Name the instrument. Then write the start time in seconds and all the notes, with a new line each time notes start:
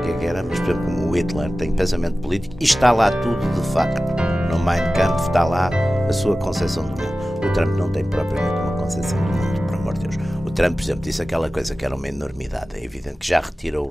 harp
Already playing: B1 D4 B4 D5
0.50 F3 G3 D4 B4
0.55 G4
2.69 C2
3.06 G4 D5
3.42 E3 G3 C4
3.78 C5 E5
4.17 F2 C5 F5
4.77 C5 E5
4.94 C3 A3 C4 A4 D5
5.71 G2 C5 E5
6.55 E3 G3 C4
6.99 A4 C5
7.42 G2 G4 B4
8.12 A4 C5
8.36 F3 G3 B3 B4 D5
9.03 C2
9.10 G2
9.17 E3
9.23 G3
9.29 C4
9.35 E4
9.42 C5